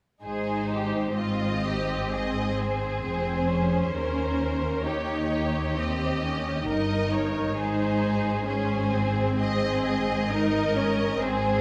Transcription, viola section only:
0.23 1.15 D#4 soft
1.19 3.03 C4 soft
3.04 3.50 C4 soft
3.50 4.86 C#4 soft
4.85 5.77 D#4 soft
5.77 6.23 C4 soft
6.22 6.68 C#4 soft
6.66 7.55 D#4 soft
7.56 8.45 D#4 soft
8.46 8.92 C#4 soft
8.91 10.30 C4 soft
10.30 10.76 D#4 soft
10.76 11.22 C#4 soft
11.20 11.61 C4 soft

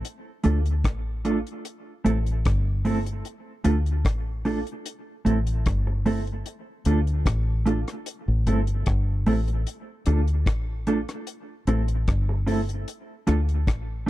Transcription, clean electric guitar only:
0.44 0.57 A3 medium
0.44 0.57 D4 medium
0.44 0.57 F4 medium
0.44 0.58 A4 loud
1.25 1.37 A3 medium
1.25 1.37 D4 medium
1.25 1.38 F4 loud
1.25 1.38 A4 medium
2.05 2.17 A3 medium
2.05 2.18 C4 medium
2.05 2.18 E4 medium
2.05 2.18 A4 medium
2.85 2.97 A3 medium
2.85 2.98 C4 medium
2.85 2.98 E4 medium
2.85 2.98 A4 medium
3.06 muted clean electric guitar stroke soft
3.64 3.77 A3 medium
3.64 3.78 D4 medium
3.64 3.78 F4 loud
3.64 3.78 A4 medium
4.45 4.58 A3 medium
4.45 4.58 D4 medium
4.45 4.58 F4 medium
4.45 4.59 A4 medium
5.25 5.38 A3 medium
5.25 5.38 C4 medium
5.25 5.38 E4 medium
5.25 5.39 A4 medium
5.87 muted clean electric guitar stroke soft
6.06 6.18 A3 medium
6.06 6.18 C4 medium
6.06 6.19 E4 medium
6.06 6.19 A4 medium
6.86 6.98 A3 medium
6.86 6.99 D4 medium
6.86 6.99 F4 medium
6.86 6.99 A4 loud
7.66 7.78 A3 medium
7.66 7.79 D4 medium
7.66 7.79 F4 medium
7.66 7.79 A4 medium
8.47 8.59 A3 medium
8.47 8.59 C4 medium
8.47 8.60 E4 medium
8.47 8.60 A4 medium
9.27 9.39 A3 medium
9.27 9.40 C4 medium
9.27 9.39 E4 medium
9.27 9.40 A4 medium
9.47 muted clean electric guitar stroke soft
10.07 10.19 A3 medium
10.07 10.19 D4 medium
10.07 10.20 F4 medium
10.07 10.20 A4 medium
10.87 10.99 A3 medium
10.87 11.00 D4 medium
10.87 11.00 F4 medium
10.87 11.00 A4 medium
11.67 11.80 A3 medium
11.67 11.80 C4 medium
11.67 11.80 E4 medium
11.67 11.81 A4 medium
12.29 muted clean electric guitar stroke soft
12.46 12.59 A3 medium
12.46 12.60 C4 medium
12.46 12.60 E4 loud
12.46 12.60 A4 loud
13.27 13.40 A3 medium
13.27 13.40 D4 medium
13.27 13.40 F4 medium
13.27 13.41 A4 medium

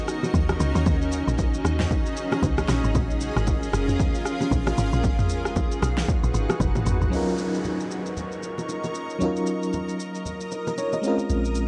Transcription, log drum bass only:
0.34 0.57 D#2 medium
0.60 0.73 C#2 loud
0.75 0.85 D#2 loud
0.86 1.22 D#2 loud
1.28 1.60 A#1 loud
1.65 1.87 D#2 loud
2.43 2.65 C#2 medium
2.69 2.82 A#1 loud
2.84 2.94 G#1 medium
2.95 3.31 A#1 loud
3.36 3.68 G#1 medium
3.73 3.96 F#1 medium
4.51 4.74 A#1 medium
4.78 4.91 G#1 loud
4.93 5.05 A#1 loud
5.04 5.47 G#1 loud
5.45 5.77 F#1 medium
5.82 6.05 B1 medium
6.23 6.33 A#1 medium
6.34 6.47 G#1 medium
6.60 6.73 F#1 loud
6.86 6.99 G#1 loud
7.01 7.11 G#1 medium

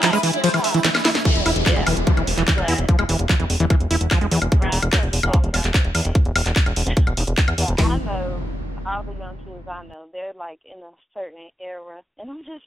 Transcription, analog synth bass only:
1.35 1.42 E1 medium
1.46 1.52 E1 loud
1.56 1.62 E1 medium
1.76 1.82 E1 medium
1.86 1.93 E1 loud
1.97 2.03 E1 medium
2.17 2.23 E1 medium
2.27 2.33 E1 loud
2.38 2.44 E1 medium
2.58 2.64 E1 medium
2.68 2.74 E2 loud
2.78 2.84 E1 medium
2.99 3.05 E1 medium
3.09 3.15 E1 loud
3.19 3.25 E1 medium
3.40 3.46 E1 medium
3.50 3.56 E1 loud
3.60 3.66 E1 medium
3.80 3.86 E1 medium
3.91 3.97 E1 loud
4.01 4.07 E1 medium
4.21 4.27 E1 medium
4.31 4.37 E2 loud
4.42 4.48 E1 loud
4.62 4.68 E1 medium
4.72 4.78 E1 loud
4.82 4.88 E1 medium
5.03 5.09 E1 medium
5.13 5.19 E1 loud
5.23 5.29 E1 medium
5.44 5.50 E1 medium
5.54 5.60 E1 loud
5.64 5.70 E1 medium
5.85 5.91 E1 medium
5.95 6.01 E2 loud
6.05 6.11 E1 medium
6.25 6.31 E1 medium
6.35 6.42 E1 loud
6.46 6.52 E1 medium
6.66 6.72 E1 medium
6.76 6.82 E1 loud
6.87 6.93 E1 medium
7.07 7.13 E1 medium
7.17 7.23 E1 loud
7.27 7.33 E1 medium
7.48 7.54 E2 medium
7.58 7.64 E2 loud
7.68 7.74 E1 loud
7.78 7.97 E1 loud

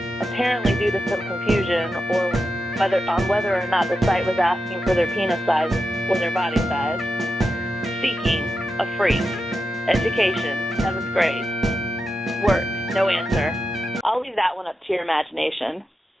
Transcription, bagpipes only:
0.00 14.01 A#2 medium
0.00 14.01 A#3 medium
0.00 0.23 A#4 medium
0.23 0.64 C5 medium
0.64 1.21 D5 medium
1.21 1.27 G5 medium
1.27 1.80 F5 medium
1.80 1.84 G5 medium
1.84 1.92 D#5 medium
1.92 2.31 D5 medium
2.31 2.35 F5 medium
2.35 2.73 C5 medium
2.73 2.83 A#4 medium
2.73 2.77 D5 medium
2.83 2.90 C5 medium
2.90 3.10 A#4 medium
3.10 3.19 D#5 medium
3.19 3.50 D5 medium
3.50 3.62 D5 medium
3.50 3.54 F5 medium
3.62 3.92 C5 medium
3.92 4.03 C5 medium
3.92 3.96 D5 medium
4.03 4.38 A#4 medium
4.38 4.45 D5 medium
4.45 4.83 C5 medium
4.83 4.87 F5 loud
4.87 5.29 D5 loud
5.29 5.61 C5 medium
5.61 5.72 D#5 medium
5.61 5.64 F5 medium
5.72 6.36 D5 loud
6.36 6.42 F5 loud
6.42 6.51 G5 medium
6.51 7.00 F5 loud
7.00 7.42 D5 medium
7.42 7.84 C5 medium
7.84 8.17 A#4 medium
8.17 8.25 D#5 medium
8.25 8.57 D5 loud
8.57 8.61 F5 medium
8.61 8.69 D5 medium
8.69 9.10 C5 medium
9.10 9.19 A#4 medium
9.19 9.25 C5 medium
9.25 9.34 A#4 medium
9.34 9.39 G#4 medium
9.39 9.52 A#4 medium
9.52 9.96 C5 medium
9.96 10.34 D5 medium
10.34 10.72 D5 loud
10.34 10.37 F5 loud
10.72 10.79 G5 medium
10.79 11.42 F5 medium
11.42 11.99 G5 loud
11.99 12.06 A#5 medium
12.06 12.45 G#5 medium
12.45 12.88 G5 loud
12.45 12.48 A#5 loud
12.88 12.99 F5 loud
12.88 12.92 A#5 loud
12.99 13.05 G5 medium
13.05 13.15 F5 medium
13.15 13.19 D#5 medium
13.19 13.26 F5 medium
13.26 13.33 A#5 medium
13.33 13.74 G#5 loud
13.74 13.83 G5 loud
13.83 13.97 G5 medium
13.83 13.87 G#5 medium
13.97 14.01 F5 medium

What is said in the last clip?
apparently due to some confusion or whether on whether or not the site was asking for their penis size or their body size. Seeking, a freak. Education, seventh grade. Work, no answer. I'll leave that one up to your imagination.